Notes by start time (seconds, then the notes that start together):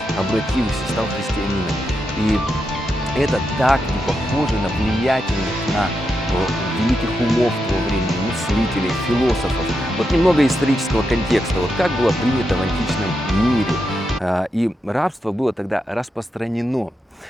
0.08 A1 A2 E3 A3 G5, snare, ride
0.21 E5
0.28 D2 A2 E3 A3, ride
0.36 G5
0.48 C2 C3 G3 C4 C5, kick, ride
0.69 C2 C3 G3 C4, kick, ride
0.80 snare
0.89 C2 C3 G3 C4, snare, ride
1.09 C3 G3 C4, ride
1.29 C2 C3 G3 C4, kick, ride
1.47 C2 C3 G3 C4, ride
1.68 C2 C3 G3 C4, snare, ride
1.87 D2 D3 A3 D4, kick, ride
2.07 D2 D3 A3 D4, ride
2.28 D2 D3 A3 D4, kick, ride
2.35 D6
2.47 D2 D3 A3 D4 C6, snare, ride
2.61 A5
2.68 D2 D3 A3 D4, ride
2.75 C6
2.88 D2 D3 A3 D4 A5, kick, ride
3.03 A5
3.08 D3 A3 D4, ride
3.28 D2 D3 A3 D4, snare, ride
3.48 D2 D3 A3 D4, ride
3.68 E1 E2 B2 E3, kick, ride
3.88 E1 E2 B2 E3, kick, ride
3.99 snare
4.08 E1 E2 B2 E3 A5, snare, ride
4.28 E2 B2 E3, ride
4.48 G1 G2 D3 G3, kick, ride
4.68 G#1 G2 D3 G3, ride
4.89 G2 D3 G3 G5
5.07 G2 D3 G3 A5
5.28 A1 A2 E3 A3 E4, kick, crash
5.47 A1 A2 E3 A3
5.67 A1 A2 E3 A3 C4, snare, crash
5.87 A1 A2 E3 A3
6.07 A1 A2 E3 A3 C4, kick, crash
6.27 A2 E3 A3, kick
6.39 D4, snare
6.48 A1 A2 E3 A3, snare, crash
6.68 E2 A2 E3 A3 E4
6.80 snare
6.88 A1 A2 E3 A3, kick, crash
7.07 A1 A2 E3 A3
7.28 A1 A2 E3 A3, snare, crash
7.48 A2 E3 A3
7.68 A1 A2 E3 A3, kick, crash
7.88 A1 A2 E3 A3, kick
8.00 snare
8.08 A1 A2 E3 A3, snare, crash
8.28 E2 A2 E3 A3 D4
8.48 C2 C3 G3 C4, kick, crash
8.68 C2 C3 G3 C4
8.89 C2 C3 G3 C4 G4, snare, crash
9.08 C2 C3 G3 C4
9.29 C2 C3 G3 C4 E4, kick, crash
9.49 C3 G3 C4, kick
9.59 snare
9.69 C2 C3 G3 C4 D4, snare, crash
9.89 G2 C3 G3 C4
10.00 snare
10.10 C2 C3 G3 C4, kick, crash
10.29 C2 C3 G3 C4
10.49 C2 C3 G3 C4, snare, crash
10.68 C3 G3 C4
10.90 C2 C3 G3 C4, kick, crash
11.10 C2 C3 G3 C4, kick
11.28 C2 C3 G3 C4, snare, crash
11.49 G1 G2 D3 G3, kick
11.60 snare
11.69 G1 G2 D3 G3 D4, crash
11.89 G1 G2 D3 G3 D4
12.08 G1 G2 D3 G3 B3, snare, crash
12.29 G1 G2 D3 G3
12.49 G1 G2 D3 G3 B3, kick, crash
12.69 G2 D3 G3, kick
12.80 snare
12.89 G1 G2 D3 G3 D4, snare, crash
13.08 D2 G2 D3 G3
13.28 G1 G2 D3 G3 G4, kick, crash
13.47 G1 G2 D3 G3
13.67 G1 G2 D3 G3, snare, crash
13.88 G2 D3 G3 A4
14.08 G1 G2 D3 G3 G4, kick, crash